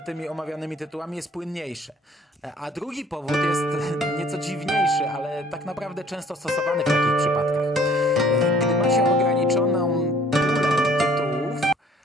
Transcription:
Already playing: F#5
0.30 G5
3.28 D3
3.34 D5
4.01 F5
4.68 G5
6.48 C5
6.73 A#4
6.86 D3 D5
7.76 C5
8.16 A#2 A#4
8.41 F3
8.61 A#3
8.84 C4
9.05 F4
10.32 D3 D5
10.42 D5
10.49 D5
10.55 D5
10.63 D5
10.71 D5
10.77 D5
10.85 D5
11.00 F5
11.63 G5

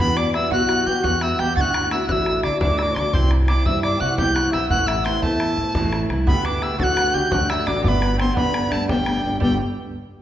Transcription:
0.00 E2 E3 G3 B3 F#4 B4 B5
0.17 D4 D5 D6, bodhran
0.33 E3 G3 B3 E4 F#4 E5 E6, bodhran
0.51 B1 E3 G3 B3 F#4 F#5 F#6, bodhran
0.68 F#4, bodhran
0.86 E3 G3 B3 F#4 G4 G5 G6
1.03 E2 E3 G3 B3 F#4 F#5 F#6, bodhran
1.13 bodhran
1.21 E4 E5 E6, bodhran
1.38 E2 E3 G3 B3 F#4 G4 G5 G6, bodhran
1.56 D2 A2 E3 A3 D4 F#4 F#5 A6, bodhran
1.61 F#6
1.69 F#5
1.74 F#4, bodhran
1.80 F#5
1.91 E3 A3 D4 E4 F#4 E5 E6, bodhran
2.08 A1 D2 A2 E3 A3 D4 E4 F#4 E5 E6 F#6, bodhran
2.21 E4
2.26 bodhran
2.32 E4
2.43 D3 E3 A3 D4 F#4 D5 D6, bodhran
2.60 D2 A2 E3 A3 D4 F#4 D5 D6, bodhran
2.70 bodhran
2.75 E5 E6, bodhran
2.79 D5 D6
2.92 D2 E3 C5 C6
2.96 A3 D4 F#4 D5 D6, bodhran
3.13 C2 C3 E3 G3 C4 E4 C5 C6, bodhran
3.31 bodhran
3.47 E3 G3 C4 D4 E4 D6, bodhran
3.65 G2 C3 E3 G3 C4 E4 E5 E6, bodhran
3.83 D4 D5 D6, bodhran
3.96 E4 F#5 G5 F#6
4.01 C3 G3 C4 F#4
4.17 C2 C3 E3 G3 C4 E4 G4 G5 G6, bodhran
4.27 bodhran
4.34 F#4 F#5 F#6, bodhran
4.52 B1 E3 G3 C4 E4 E5 E6, bodhran
4.69 A1 A2 E3 A3 C4 E4 F#4 F#5 F#6, bodhran
4.87 E4 E5 E6, bodhran
5.04 E3 A3 C4 E4 C6, bodhran
5.22 E2 A2 E3 A3 C4 E4 A4 A5, bodhran
5.40 bodhran
5.56 A2 A3 C4 E4
5.74 A1 A2 E3 A3 C4 E4, bodhran
5.84 bodhran
5.93 bodhran
6.09 C2 E3 A3 C4 E4, bodhran
6.26 D2 A2 D3 G3 A3 B3 G4 B4 B5, bodhran
6.44 D4 D6, bodhran
6.61 D3 G3 A3 E4 G4 E6, bodhran
6.78 D2 A2 D3 A3 D4 F#4 F#5 A6, bodhran
6.83 F#6
6.90 F#4
6.97 bodhran
7.01 F#4
7.13 D3 A3 D4 F#4 G4 G5 G6
7.31 D2 A2 D3 A3 D4 F#4 F#5 F#6, bodhran
7.41 bodhran
7.49 E4 E5 E6, bodhran
7.65 A1 D3 A3 D4 F#4 D5 D6, bodhran
7.76 C4
7.83 G1 G2 D3 G3 A3 B3 D4 B4 D6, bodhran
7.88 B5
8.02 B4, bodhran
8.18 G3 A3 B3 C4 D4 C5 C6, bodhran
8.34 D2 G2 D3 G3 A3 B3 D4 B4 B5, bodhran
8.54 bodhran
8.70 G2 G3 A3 B3 D4 A4 A5, bodhran
8.87 G1 G2 D3 G3 A3 B3 D4 G4 G5, bodhran
8.98 bodhran
9.06 bodhran
9.22 G1 G3 A3 B3 D4
9.40 G1 G2 D3 G3 A3 B3 D4 G4 G5, bodhran

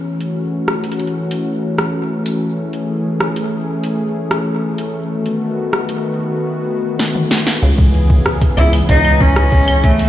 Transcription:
Already playing: E3 C#4
0.05 A3 F#4
0.20 closed hi-hat
0.68 cross-stick
0.84 closed hi-hat
0.92 closed hi-hat
0.99 closed hi-hat
1.07 closed hi-hat
1.31 closed hi-hat
1.78 cross-stick, closed hi-hat
2.26 closed hi-hat
2.57 G#4
2.73 closed hi-hat
3.20 cross-stick
3.36 closed hi-hat
3.84 closed hi-hat
4.31 cross-stick, closed hi-hat
4.78 closed hi-hat
5.10 D#3 B3 F#4
5.26 closed hi-hat
5.73 cross-stick
5.89 closed hi-hat
6.99 snare
7.15 high tom
7.31 snare
7.47 snare
7.63 C#2 C#3 E3 B3 G#4, crash
7.78 kick
7.94 closed hi-hat
8.10 kick
8.26 cross-stick
8.41 kick, closed hi-hat
8.57 C#2 E4, claves
8.73 open hi-hat, claves
8.89 C#2 D#4, kick, closed hi-hat
9.05 claves
9.21 C#4, kick
9.36 cross-stick, closed hi-hat
9.52 kick
9.68 claves
9.84 A3, kick, closed hi-hat
9.99 open hi-hat

